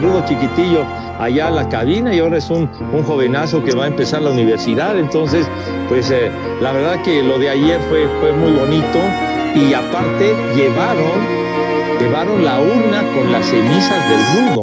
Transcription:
0.01 grand piano F1 F2 A#3 F4 C#5, cello A#3, viola F4, violin F5
1.43 grand piano F1 F2 A3 F4 C5, cello A3
2.77 grand piano A#2, viola C#4, violin F4 A#4, cello F4
3.22 grand piano A#3
3.40 violin C5
3.61 grand piano F3, violin C#5
4.04 grand piano A#3, cello C#4, violin F5
4.47 grand piano F4
4.64 violin D#5
4.86 grand piano A#3, violin C#5
5.26 grand piano F#2, cello D#4, violin C5
5.66 grand piano A#3, cello C#4
6.03 grand piano C#3, cello F4
6.44 grand piano A#3, cello F#4, violin A#4
6.85 grand piano F4
7.24 grand piano A#3
7.60 grand piano D#2, viola C#4, violin D#4 C5, cello G#4
8.02 grand piano A#3
8.21 violin C#5
8.40 grand piano A#2, violin D#5
8.81 grand piano A#3, cello F#4, violin F#5
9.21 grand piano D#4
9.38 violin F5
9.56 violin D#5
9.60 grand piano A#3
9.97 grand piano A#2, cello F4, violin F4 C#5
10.38 grand piano A#3
10.76 grand piano F3
11.13 grand piano A#3, cello D#4, violin A#4
11.55 grand piano F4
11.95 grand piano A#3
12.32 grand piano A#2, viola C#4, cello C#4, violin F4 C#5
12.75 viola A#3, grand piano A#3
13.22 grand piano F#3, viola D#4
13.67 grand piano A#3, viola C#4, violin G#5
14.08 grand piano F#4
14.47 grand piano A#3, violin F#5

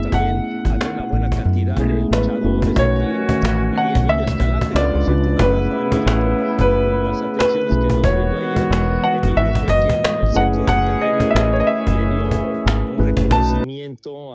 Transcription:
Already playing: tine electric piano A3 B3 C#4 E4 G#4, grand piano E5
0.12 fingered electric bass F#1, grand piano F#5, cajon bass
0.45 cajon slap
0.65 fingered electric bass G#1, cajon bass
0.81 cajon slap
0.99 muted fingered electric bass stroke
1.12 fingered electric bass A1, cajon slap
1.15 cajon slap
1.32 cajon bass
1.45 fingered electric bass F#2, cajon slap
1.76 fingered electric bass B1, tine electric piano G#3 B3 C#4 E4 G#4, cajon bass
1.83 tine electric piano A3
1.98 cajon slap
2.00 cajon slap
2.11 fingered electric bass A1, grand piano B4, cajon slap
2.32 cajon slap
2.42 fingered electric bass F#1, tine electric piano A3 B3 C#4 E4 F#4, cajon slap
2.62 cajon bass
2.75 fingered electric bass B1, horn section D#3 C#4 F#4, tine electric piano A3 C#4 D#4 F#4 B4, grand piano C#5, cajon bass
3.09 cajon slap
3.28 tine electric piano D#3 A3 C#4 F#4 C#5, cajon bass
3.43 fingered electric bass A1, cajon slap
3.76 grand piano F#5, cajon slap
3.78 cajon slap
3.95 fingered electric bass B1, cajon bass
4.07 fingered electric bass C#2, grand piano E5, cajon slap
4.27 cajon bass
4.40 fingered electric bass B1, cajon bass
4.61 cajon bass, cajon slap
4.73 fingered electric bass C#2, horn section D3 B3 F4, tine electric piano G#3 C#4 D4 F4 B4, grand piano D5, cajon slap
4.95 fingered electric bass C#2, cajon slap
5.06 fingered electric bass C#2, tine electric piano G#3 C#4 D4 F4 B4, cajon slap
5.27 cajon slap
5.38 fingered electric bass F#1, horn section C#3 B3 E4, tine electric piano A3 C#4 E4 G#4 B4, grand piano B4, cajon bass
5.72 cajon slap
5.91 tine electric piano A3 C#4 E4 G#4 C#5, cajon bass
6.06 fingered electric bass A1, cajon slap
6.39 cajon slap
6.41 cajon slap
6.59 fingered electric bass F#1, grand piano B4, cajon bass
6.71 cajon slap
7.04 cajon slap
7.25 cajon slap
7.27 cajon slap
7.39 grand piano B4, cajon slap
7.60 cajon slap
7.69 fingered electric bass B1, tine electric piano A3 C#4 E4 G#4 B4, cajon slap
7.90 cajon bass
8.02 fingered electric bass E1, horn section D#3 B3 F#4, tine electric piano E3 G#3 D#4 F#4 B4, grand piano C#5, cajon bass
8.37 cajon slap
8.55 tine electric piano E3 G#3 B3 F#4 B4, cajon bass
8.71 fingered electric bass E1, cajon slap
9.04 grand piano F#5, cajon slap
9.06 cajon slap
9.23 fingered electric bass F#1, cajon bass
9.35 fingered electric bass G#1, grand piano E5, cajon slap
9.55 cajon bass
9.68 fingered electric bass F#1, grand piano D#5, cajon bass
9.89 cajon bass, cajon slap
10.04 cajon slap
10.23 fingered electric bass G#1, cajon slap
10.33 fingered electric bass F#1, horn section E3 C#4 G#4, tine electric piano A3 C#4 E4 G#4 B4, grand piano F#5, cajon slap
10.56 cajon slap
10.67 fingered electric bass F#1, grand piano F#5, cajon bass
11.00 grand piano D#5, cajon slap
11.19 tine electric piano A3 C#4 E4 G#4 A#4, cajon bass
11.29 tine electric piano B4, grand piano E5
11.35 fingered electric bass A1, cajon slap
11.41 grand piano D#5
11.53 grand piano C#5
11.60 grand piano D#5
11.67 grand piano E5, cajon slap
11.69 cajon slap
11.87 fingered electric bass F#1, cajon bass
11.99 cajon slap
12.31 cajon bass
12.52 cajon slap
12.54 cajon slap
12.66 fingered electric bass G#1, cajon slap
12.87 cajon slap
12.97 fingered electric bass G#1, tine electric piano A3 C#4 E4 G#4 B4, cajon slap
13.17 fingered electric bass F#1, cajon bass
13.30 fingered electric bass B1, horn section F#3 D#4 B4, tine electric piano A3 C#4 D#4 F#4 B4, grand piano A5, cajon bass

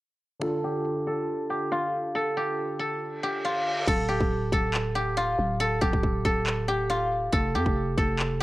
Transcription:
0.40 synth keys D3 D4 F4, guzheng A4
0.44 synth keys A4
0.64 guzheng G4
1.07 guzheng A4
1.50 guzheng G4
1.72 guzheng F4
2.15 guzheng A4
2.37 guzheng G4
2.79 guzheng A4
3.01 reverse cymbal
3.23 guzheng G4
3.45 guzheng F4
3.87 808-style bass D1, guzheng A4, kick, crash
4.09 guzheng G4
4.21 808-style bass D1, kick
4.52 808-style bass D1, guzheng A4, kick
4.74 clap
4.95 guzheng G4
5.17 guzheng F4
5.39 808-style bass D1
5.60 guzheng A4
5.81 808-style bass D1, guzheng G4, kick
5.93 808-style bass D1, kick
6.03 808-style bass D1, kick
6.25 808-style bass D1, guzheng A4, kick
6.47 clap
6.68 guzheng G4
6.90 guzheng F4
7.32 808-style bass F1, guzheng A4, kick
7.54 808-style bass F2, guzheng G4
7.66 808-style bass F1, kick
7.98 808-style bass F1, guzheng A4, kick
8.19 clap

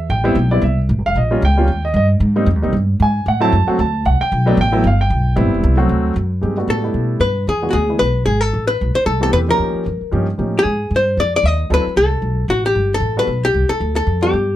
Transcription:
0.10 upright bass A1, grand piano G5
0.24 grand piano G3 B3 C4 E4
0.35 upright bass B1
0.51 grand piano G3 B3 C4 E4 D5
0.61 upright bass C2, grand piano E5
0.89 upright bass A1
0.98 upright bass G1
1.06 upright bass E1, grand piano F5
1.16 upright bass A#1, grand piano D#5
1.31 grand piano G3 A#3 C#4 F4
1.42 upright bass C#2, grand piano G5
1.57 grand piano G3 A#3 C#4 F4
1.67 upright bass D#2
1.85 grand piano D#5
1.94 upright bass G2, grand piano D#5
2.20 upright bass G#2
2.36 grand piano G3 A#3 C4 D#4
2.46 upright bass F2
2.55 upright bass D#2
2.62 upright bass C2, grand piano G3 A#3 C4 D#4
2.73 upright bass G2
3.00 upright bass G#2, grand piano G#5
3.26 upright bass A2, grand piano F#5
3.40 grand piano F#3 A3 C4 E4 A5
3.52 upright bass F#2
3.67 grand piano F#3 A3 C4 F#4, muted upright bass stroke
3.79 upright bass D2, grand piano A5
4.05 upright bass C2, grand piano F#5
4.21 grand piano G5, muted upright bass stroke
4.32 upright bass B1
4.46 grand piano F#3 A3 B3 D4
4.57 upright bass A1, grand piano G5
4.72 grand piano F#3 A3 B3 E4
4.84 upright bass G1, grand piano F5
5.01 grand piano G5
5.10 upright bass B1
5.36 upright bass A1, grand piano G3 B3 C4 E4
5.46 upright bass G1
5.54 upright bass E1
5.64 upright bass C2
5.77 grand piano F#3 A3 C4 F#4
5.89 upright bass D2
6.16 upright bass F#2
6.41 upright bass G2, grand piano G#3 A#3 C4 D#4 G4
6.57 grand piano G3 A3 B3 D4 F#4
6.68 upright bass A2, hollow-body jazz guitar A4
6.83 grand piano G3 A3 B3 D4 E4
6.94 upright bass B2
7.20 upright bass G2, hollow-body jazz guitar B4
7.47 upright bass E2, hollow-body jazz guitar G#4
7.62 grand piano E3 G#3 B3 D4 F#4
7.71 upright bass D2, hollow-body jazz guitar F#4 G#4
7.89 grand piano E3 G#3 B3 D4 E4
7.99 upright bass B1, hollow-body jazz guitar B4
8.26 upright bass G#1, hollow-body jazz guitar G#4
8.41 hollow-body jazz guitar A4
8.54 upright bass A1
8.67 hollow-body jazz guitar B4
8.81 upright bass B1
8.95 hollow-body jazz guitar C5, muted upright bass stroke
9.06 upright bass C2, hollow-body jazz guitar A4
9.21 grand piano E3 A3 B3 C4 G4, hollow-body jazz guitar A4
9.33 upright bass E2, hollow-body jazz guitar B4
9.48 grand piano F3 A#3 C#4 D#4 G4, hollow-body jazz guitar A#4
9.59 upright bass D#2
9.74 muted upright bass stroke
9.86 upright bass F2
10.01 muted upright bass stroke
10.12 upright bass G2, grand piano F3 A#3 C#4 D#4 G4
10.38 upright bass A2, grand piano F3 A#3 C#4 D#4 G4
10.59 hollow-body jazz guitar G#4
10.65 upright bass G#2
10.91 upright bass G2
10.96 hollow-body jazz guitar C5
11.17 upright bass F2, hollow-body jazz guitar D5
11.36 hollow-body jazz guitar D5
11.43 upright bass D#2, hollow-body jazz guitar D#5
11.70 upright bass D2, grand piano F#3 C4 D4 E4 A4, hollow-body jazz guitar B4
11.86 muted upright bass stroke
11.96 upright bass C2, hollow-body jazz guitar A4
12.22 upright bass B1
12.48 upright bass A1, hollow-body jazz guitar F#4
12.66 hollow-body jazz guitar G4
12.75 upright bass G1
12.94 hollow-body jazz guitar A4
13.00 upright bass A1
13.17 grand piano G3 B3 D4 F#4 A4, hollow-body jazz guitar B4
13.27 upright bass B1
13.45 hollow-body jazz guitar G4
13.54 upright bass C2
13.69 hollow-body jazz guitar A4
13.80 upright bass D2
13.96 hollow-body jazz guitar A4
14.07 upright bass F2
14.22 grand piano G3 B3 D4 F4 A4, hollow-body jazz guitar G4
14.33 upright bass G2

